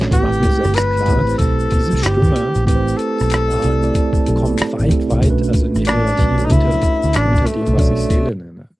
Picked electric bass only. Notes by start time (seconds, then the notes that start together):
0.12 A1
0.65 G1
1.09 A1
1.40 B1
1.93 C2
2.05 G1
2.56 A#1
2.68 A1
3.21 B1
3.64 C2
4.28 B1
4.61 muted picked electric bass stroke
4.80 A1
5.12 C2
5.23 B1
5.76 A1
6.20 B1
6.51 C#2
7.04 D2
7.16 A1
7.68 C2
7.79 B1